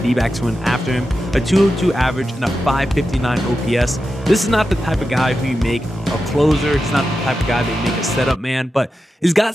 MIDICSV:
0, 0, Header, 1, 5, 480
1, 0, Start_track
1, 0, Key_signature, -1, "minor"
1, 0, Tempo, 450113
1, 1178, Time_signature, 4, 2, 24, 8
1, 8918, End_track
2, 0, Start_track
2, 0, Title_t, "Clean electric guitar"
2, 0, Program_c, 0, 27
2, 6942, Note_on_c, 0, 38, 81
2, 6951, Note_on_c, 0, 45, 100
2, 6958, Note_on_c, 0, 50, 76
2, 6965, Note_on_c, 0, 57, 100
2, 6972, Note_on_c, 0, 65, 93
2, 7180, Note_off_c, 0, 65, 0
2, 7184, Note_on_c, 0, 65, 72
2, 7186, Note_off_c, 0, 57, 0
2, 7199, Note_on_c, 0, 57, 61
2, 7203, Note_off_c, 0, 50, 0
2, 7216, Note_on_c, 0, 50, 60
2, 7402, Note_off_c, 0, 45, 0
2, 7415, Note_on_c, 0, 45, 59
2, 7418, Note_off_c, 0, 50, 0
2, 7422, Note_off_c, 0, 38, 0
2, 7427, Note_off_c, 0, 57, 0
2, 7431, Note_on_c, 0, 50, 58
2, 7440, Note_on_c, 0, 57, 67
2, 7446, Note_off_c, 0, 65, 0
2, 7450, Note_on_c, 0, 65, 76
2, 7655, Note_off_c, 0, 65, 0
2, 7659, Note_on_c, 0, 65, 73
2, 7660, Note_off_c, 0, 57, 0
2, 7673, Note_on_c, 0, 57, 71
2, 7677, Note_off_c, 0, 50, 0
2, 7690, Note_on_c, 0, 50, 65
2, 7892, Note_off_c, 0, 45, 0
2, 7898, Note_on_c, 0, 38, 77
2, 7903, Note_off_c, 0, 50, 0
2, 7905, Note_on_c, 0, 45, 83
2, 7909, Note_off_c, 0, 57, 0
2, 7916, Note_on_c, 0, 50, 87
2, 7922, Note_on_c, 0, 57, 82
2, 7925, Note_off_c, 0, 65, 0
2, 7929, Note_on_c, 0, 65, 99
2, 8363, Note_off_c, 0, 45, 0
2, 8371, Note_off_c, 0, 50, 0
2, 8376, Note_on_c, 0, 45, 73
2, 8382, Note_off_c, 0, 57, 0
2, 8384, Note_on_c, 0, 50, 67
2, 8395, Note_on_c, 0, 57, 76
2, 8401, Note_off_c, 0, 65, 0
2, 8406, Note_on_c, 0, 65, 68
2, 8609, Note_off_c, 0, 65, 0
2, 8613, Note_on_c, 0, 65, 69
2, 8615, Note_off_c, 0, 57, 0
2, 8616, Note_off_c, 0, 38, 0
2, 8627, Note_on_c, 0, 57, 69
2, 8631, Note_off_c, 0, 50, 0
2, 8644, Note_on_c, 0, 50, 59
2, 8840, Note_off_c, 0, 45, 0
2, 8847, Note_off_c, 0, 57, 0
2, 8855, Note_off_c, 0, 50, 0
2, 8857, Note_on_c, 0, 46, 84
2, 8864, Note_on_c, 0, 53, 95
2, 8872, Note_on_c, 0, 58, 101
2, 8875, Note_on_c, 0, 61, 107
2, 8879, Note_off_c, 0, 65, 0
2, 8883, Note_on_c, 0, 70, 91
2, 8884, Note_on_c, 0, 65, 97
2, 8918, Note_off_c, 0, 46, 0
2, 8918, Note_off_c, 0, 53, 0
2, 8918, Note_off_c, 0, 58, 0
2, 8918, Note_off_c, 0, 61, 0
2, 8918, Note_off_c, 0, 65, 0
2, 8918, Note_off_c, 0, 70, 0
2, 8918, End_track
3, 0, Start_track
3, 0, Title_t, "Distorted electric guitar"
3, 0, Program_c, 1, 30
3, 7194, Note_on_c, 1, 38, 74
3, 7200, Note_on_c, 1, 45, 76
3, 7413, Note_off_c, 1, 38, 0
3, 7419, Note_off_c, 1, 45, 0
3, 7426, Note_on_c, 1, 38, 83
3, 7657, Note_off_c, 1, 38, 0
3, 7670, Note_on_c, 1, 38, 84
3, 7674, Note_on_c, 1, 45, 98
3, 7891, Note_off_c, 1, 38, 0
3, 7896, Note_off_c, 1, 45, 0
3, 8147, Note_on_c, 1, 38, 94
3, 8151, Note_on_c, 1, 45, 95
3, 8159, Note_on_c, 1, 50, 83
3, 8373, Note_off_c, 1, 38, 0
3, 8378, Note_off_c, 1, 45, 0
3, 8386, Note_on_c, 1, 38, 68
3, 8387, Note_off_c, 1, 50, 0
3, 8618, Note_off_c, 1, 38, 0
3, 8630, Note_on_c, 1, 38, 76
3, 8634, Note_on_c, 1, 45, 80
3, 8848, Note_off_c, 1, 38, 0
3, 8850, Note_off_c, 1, 45, 0
3, 8918, End_track
4, 0, Start_track
4, 0, Title_t, "Picked electric bass"
4, 0, Program_c, 2, 34
4, 220, Note_on_c, 2, 33, 89
4, 776, Note_off_c, 2, 33, 0
4, 928, Note_on_c, 2, 33, 74
4, 1118, Note_off_c, 2, 33, 0
4, 1178, Note_on_c, 2, 34, 98
4, 1419, Note_on_c, 2, 46, 72
4, 1435, Note_off_c, 2, 34, 0
4, 1512, Note_off_c, 2, 46, 0
4, 1532, Note_on_c, 2, 34, 76
4, 2000, Note_off_c, 2, 34, 0
4, 2138, Note_on_c, 2, 37, 102
4, 2232, Note_off_c, 2, 37, 0
4, 2364, Note_on_c, 2, 46, 82
4, 2464, Note_off_c, 2, 46, 0
4, 2610, Note_on_c, 2, 29, 82
4, 2801, Note_off_c, 2, 29, 0
4, 2855, Note_on_c, 2, 34, 88
4, 3104, Note_off_c, 2, 34, 0
4, 3104, Note_on_c, 2, 29, 104
4, 3289, Note_off_c, 2, 29, 0
4, 3340, Note_on_c, 2, 26, 92
4, 3435, Note_off_c, 2, 26, 0
4, 3454, Note_on_c, 2, 36, 80
4, 3923, Note_off_c, 2, 36, 0
4, 4063, Note_on_c, 2, 36, 88
4, 4621, Note_off_c, 2, 36, 0
4, 4778, Note_on_c, 2, 32, 82
4, 4967, Note_off_c, 2, 32, 0
4, 5025, Note_on_c, 2, 33, 99
4, 5268, Note_on_c, 2, 45, 77
4, 5284, Note_off_c, 2, 33, 0
4, 5360, Note_off_c, 2, 45, 0
4, 5380, Note_on_c, 2, 33, 67
4, 5846, Note_off_c, 2, 33, 0
4, 5985, Note_on_c, 2, 37, 95
4, 6078, Note_off_c, 2, 37, 0
4, 6228, Note_on_c, 2, 33, 66
4, 6442, Note_off_c, 2, 33, 0
4, 6474, Note_on_c, 2, 31, 72
4, 6685, Note_off_c, 2, 31, 0
4, 6707, Note_on_c, 2, 28, 77
4, 6947, Note_off_c, 2, 28, 0
4, 6947, Note_on_c, 2, 26, 88
4, 7131, Note_off_c, 2, 26, 0
4, 7186, Note_on_c, 2, 37, 89
4, 7277, Note_off_c, 2, 37, 0
4, 7299, Note_on_c, 2, 33, 80
4, 7763, Note_off_c, 2, 33, 0
4, 7901, Note_on_c, 2, 33, 95
4, 8455, Note_off_c, 2, 33, 0
4, 8620, Note_on_c, 2, 33, 84
4, 8804, Note_off_c, 2, 33, 0
4, 8854, Note_on_c, 2, 34, 102
4, 8918, Note_off_c, 2, 34, 0
4, 8918, End_track
5, 0, Start_track
5, 0, Title_t, "Drums"
5, 210, Note_on_c, 9, 46, 62
5, 219, Note_on_c, 9, 36, 90
5, 317, Note_off_c, 9, 46, 0
5, 325, Note_off_c, 9, 36, 0
5, 457, Note_on_c, 9, 46, 58
5, 563, Note_off_c, 9, 46, 0
5, 701, Note_on_c, 9, 46, 75
5, 709, Note_on_c, 9, 38, 108
5, 807, Note_off_c, 9, 46, 0
5, 816, Note_off_c, 9, 38, 0
5, 943, Note_on_c, 9, 46, 56
5, 1050, Note_off_c, 9, 46, 0
5, 1182, Note_on_c, 9, 36, 96
5, 1183, Note_on_c, 9, 46, 77
5, 1289, Note_off_c, 9, 36, 0
5, 1289, Note_off_c, 9, 46, 0
5, 1423, Note_on_c, 9, 36, 86
5, 1425, Note_on_c, 9, 46, 53
5, 1530, Note_off_c, 9, 36, 0
5, 1532, Note_off_c, 9, 46, 0
5, 1658, Note_on_c, 9, 46, 74
5, 1666, Note_on_c, 9, 38, 107
5, 1764, Note_off_c, 9, 46, 0
5, 1773, Note_off_c, 9, 38, 0
5, 1900, Note_on_c, 9, 46, 59
5, 2006, Note_off_c, 9, 46, 0
5, 2139, Note_on_c, 9, 46, 59
5, 2142, Note_on_c, 9, 36, 89
5, 2246, Note_off_c, 9, 46, 0
5, 2249, Note_off_c, 9, 36, 0
5, 2385, Note_on_c, 9, 46, 55
5, 2492, Note_off_c, 9, 46, 0
5, 2623, Note_on_c, 9, 46, 62
5, 2631, Note_on_c, 9, 38, 108
5, 2730, Note_off_c, 9, 46, 0
5, 2738, Note_off_c, 9, 38, 0
5, 2865, Note_on_c, 9, 46, 54
5, 2972, Note_off_c, 9, 46, 0
5, 3104, Note_on_c, 9, 46, 66
5, 3105, Note_on_c, 9, 36, 104
5, 3211, Note_off_c, 9, 36, 0
5, 3211, Note_off_c, 9, 46, 0
5, 3345, Note_on_c, 9, 36, 85
5, 3348, Note_on_c, 9, 46, 51
5, 3451, Note_off_c, 9, 36, 0
5, 3455, Note_off_c, 9, 46, 0
5, 3584, Note_on_c, 9, 46, 70
5, 3592, Note_on_c, 9, 38, 104
5, 3690, Note_off_c, 9, 46, 0
5, 3699, Note_off_c, 9, 38, 0
5, 3820, Note_on_c, 9, 46, 58
5, 3926, Note_off_c, 9, 46, 0
5, 4067, Note_on_c, 9, 36, 105
5, 4068, Note_on_c, 9, 46, 61
5, 4174, Note_off_c, 9, 36, 0
5, 4174, Note_off_c, 9, 46, 0
5, 4307, Note_on_c, 9, 46, 57
5, 4413, Note_off_c, 9, 46, 0
5, 4539, Note_on_c, 9, 46, 66
5, 4548, Note_on_c, 9, 38, 102
5, 4646, Note_off_c, 9, 46, 0
5, 4654, Note_off_c, 9, 38, 0
5, 4781, Note_on_c, 9, 46, 63
5, 4888, Note_off_c, 9, 46, 0
5, 5024, Note_on_c, 9, 46, 70
5, 5027, Note_on_c, 9, 36, 106
5, 5131, Note_off_c, 9, 46, 0
5, 5133, Note_off_c, 9, 36, 0
5, 5268, Note_on_c, 9, 36, 78
5, 5269, Note_on_c, 9, 46, 56
5, 5375, Note_off_c, 9, 36, 0
5, 5376, Note_off_c, 9, 46, 0
5, 5508, Note_on_c, 9, 46, 77
5, 5517, Note_on_c, 9, 38, 106
5, 5615, Note_off_c, 9, 46, 0
5, 5623, Note_off_c, 9, 38, 0
5, 5748, Note_on_c, 9, 46, 58
5, 5855, Note_off_c, 9, 46, 0
5, 5988, Note_on_c, 9, 36, 85
5, 5989, Note_on_c, 9, 46, 61
5, 6094, Note_off_c, 9, 36, 0
5, 6095, Note_off_c, 9, 46, 0
5, 6222, Note_on_c, 9, 46, 58
5, 6329, Note_off_c, 9, 46, 0
5, 6462, Note_on_c, 9, 46, 64
5, 6471, Note_on_c, 9, 38, 99
5, 6569, Note_off_c, 9, 46, 0
5, 6577, Note_off_c, 9, 38, 0
5, 6703, Note_on_c, 9, 46, 54
5, 6810, Note_off_c, 9, 46, 0
5, 6942, Note_on_c, 9, 46, 67
5, 6946, Note_on_c, 9, 36, 102
5, 7048, Note_off_c, 9, 46, 0
5, 7052, Note_off_c, 9, 36, 0
5, 7184, Note_on_c, 9, 46, 54
5, 7185, Note_on_c, 9, 36, 84
5, 7291, Note_off_c, 9, 46, 0
5, 7292, Note_off_c, 9, 36, 0
5, 7421, Note_on_c, 9, 46, 68
5, 7429, Note_on_c, 9, 38, 113
5, 7527, Note_off_c, 9, 46, 0
5, 7536, Note_off_c, 9, 38, 0
5, 7661, Note_on_c, 9, 46, 58
5, 7768, Note_off_c, 9, 46, 0
5, 7898, Note_on_c, 9, 46, 54
5, 7902, Note_on_c, 9, 36, 102
5, 8004, Note_off_c, 9, 46, 0
5, 8009, Note_off_c, 9, 36, 0
5, 8137, Note_on_c, 9, 46, 56
5, 8244, Note_off_c, 9, 46, 0
5, 8378, Note_on_c, 9, 46, 70
5, 8386, Note_on_c, 9, 38, 112
5, 8484, Note_off_c, 9, 46, 0
5, 8493, Note_off_c, 9, 38, 0
5, 8622, Note_on_c, 9, 46, 59
5, 8728, Note_off_c, 9, 46, 0
5, 8859, Note_on_c, 9, 36, 111
5, 8859, Note_on_c, 9, 46, 75
5, 8918, Note_off_c, 9, 36, 0
5, 8918, Note_off_c, 9, 46, 0
5, 8918, End_track
0, 0, End_of_file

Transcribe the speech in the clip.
D backs went after him. A 202 average and a 559 OPS. This is not the type of guy who you make a closer. He's not the type of guy that you make a setup man, but he's got